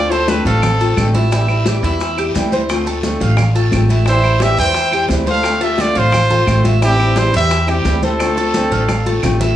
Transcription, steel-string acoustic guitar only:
0.00 0.10 A3 medium
0.10 0.27 A3 soft
0.10 0.28 C4 soft
0.10 0.27 F4 soft
0.28 0.62 D3 medium
0.28 0.62 A3 medium
0.28 0.62 C4 medium
0.28 0.63 F4 medium
0.63 muted steel-string acoustic guitar stroke medium
0.80 0.97 A3 soft
0.80 0.97 C4 soft
0.80 0.97 F4 medium
0.97 1.14 D3 medium
0.97 1.14 A3 medium
0.97 1.14 C4 medium
0.97 1.13 F4 medium
1.14 1.32 A3 soft
1.14 1.31 C4 soft
1.14 1.31 F4 medium
1.32 1.48 E3 medium
1.32 1.49 G3 medium
1.32 1.49 C4 medium
1.32 1.48 E4 medium
1.49 1.66 G3 soft
1.49 1.66 C4 soft
1.49 1.65 E4 soft
1.66 1.99 E3 medium
1.66 1.99 G3 medium
1.66 1.99 C4 medium
1.66 2.00 E4 medium
2.00 muted steel-string acoustic guitar stroke medium
2.16 2.34 G3 soft
2.16 2.34 C4 soft
2.16 2.34 E4 medium
2.34 2.51 E3 medium
2.34 2.52 G3 medium
2.34 2.51 C4 medium
2.34 2.50 E4 medium
2.51 2.69 G3 soft
2.51 2.69 C4 soft
2.51 2.68 E4 medium
2.69 2.86 D3 medium
2.69 2.86 A3 medium
2.69 2.86 C4 medium
2.69 2.85 F4 medium
2.86 3.03 A3 soft
2.86 3.04 C4 soft
2.86 3.03 F4 soft
3.03 3.37 D3 medium
3.03 3.37 A3 medium
3.03 3.38 C4 medium
3.03 3.38 F4 medium
3.38 muted steel-string acoustic guitar stroke medium
3.55 3.71 A3 soft
3.55 3.72 C4 soft
3.55 3.71 F4 soft
3.72 3.89 D3 medium
3.72 3.89 A3 medium
3.72 3.90 C4 medium
3.72 3.89 F4 medium
3.90 4.06 A3 soft
3.90 4.06 C4 soft
3.90 4.06 F4 medium
4.06 4.23 E3 medium
4.06 4.23 G3 medium
4.06 4.23 C4 medium
4.06 4.22 E4 medium
4.23 4.40 G3 soft
4.23 4.40 C4 soft
4.23 4.40 E4 soft
4.40 4.73 E3 medium
4.40 4.73 G3 medium
4.40 4.73 C4 medium
4.40 4.74 E4 medium
4.74 muted steel-string acoustic guitar stroke medium
4.92 5.08 G3 soft
4.92 5.09 C4 soft
4.92 5.09 E4 medium
5.09 5.26 E3 medium
5.09 5.26 G3 medium
5.09 5.26 C4 medium
5.09 5.25 E4 medium
5.26 5.44 G3 soft
5.26 5.44 C4 soft
5.26 5.43 E4 soft
5.43 5.60 D3 medium
5.43 5.61 A3 medium
5.43 5.60 C4 medium
5.43 5.59 F4 medium
5.60 5.77 A3 soft
5.60 5.78 C4 soft
5.60 5.78 F4 soft
5.78 6.11 D3 medium
5.78 6.12 A3 medium
5.78 6.12 C4 medium
5.78 6.13 F4 medium
6.12 muted steel-string acoustic guitar stroke medium
6.29 6.45 A3 soft
6.29 6.46 C4 medium
6.29 6.47 F4 soft
6.46 6.63 D3 medium
6.46 6.64 A3 medium
6.46 6.64 C4 medium
6.46 6.62 F4 medium
6.64 6.81 A3 soft
6.64 6.81 C4 soft
6.64 6.81 F4 medium
6.81 6.98 E3 medium
6.81 6.99 G3 medium
6.81 6.98 C4 medium
6.81 6.97 E4 medium
6.98 7.14 G3 soft
6.98 7.15 C4 soft
6.98 7.15 E4 soft
7.14 7.48 E3 medium
7.14 7.48 G3 medium
7.14 7.49 C4 medium
7.14 7.50 E4 medium
7.49 muted steel-string acoustic guitar stroke medium
7.67 7.85 G3 soft
7.67 7.85 C4 medium
7.67 7.84 E4 medium
7.85 8.02 E3 medium
7.85 8.02 G3 medium
7.85 8.02 C4 medium
7.85 8.00 E4 medium
8.02 8.19 G3 soft
8.02 8.19 C4 soft
8.02 8.19 E4 medium
8.19 8.36 D3 medium
8.19 8.37 A3 medium
8.19 8.37 C4 medium
8.19 8.36 F4 medium
8.37 8.54 A3 soft
8.37 8.54 C4 soft
8.37 8.54 F4 soft
8.54 8.88 D3 medium
8.54 8.88 A3 medium
8.54 8.88 C4 medium
8.54 8.88 F4 medium
8.89 muted steel-string acoustic guitar stroke medium
9.06 9.22 A3 soft
9.06 9.23 C4 soft
9.06 9.23 F4 medium
9.22 9.39 D3 medium
9.22 9.40 A3 medium
9.22 9.40 C4 medium
9.22 9.38 F4 medium
9.40 9.55 A3 soft
9.40 9.55 C4 soft
9.40 9.55 F4 medium

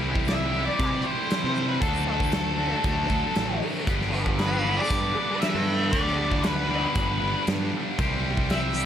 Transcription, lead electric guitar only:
0.28 0.65 E5 medium
0.66 1.06 D5 medium
1.04 1.65 C5 medium
1.69 1.74 B4 medium
1.81 2.06 A4 medium
2.08 3.58 A4 medium
4.39 4.79 B4 medium
4.77 5.40 D5 medium
5.40 5.91 E5 medium
5.91 6.46 D5 medium
6.41 7.42 B4 medium
8.51 8.85 E5 medium

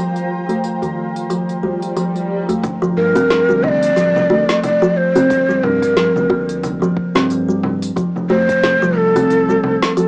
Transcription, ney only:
2.97 3.65 A#4 loud
3.63 3.69 D#5 loud
3.68 4.63 D5 loud
4.64 4.98 D5 loud
4.97 5.65 C5 loud
5.64 6.64 A#4 medium
8.30 8.98 C5 loud
8.97 9.96 A4 loud
9.97 10.08 A4 loud

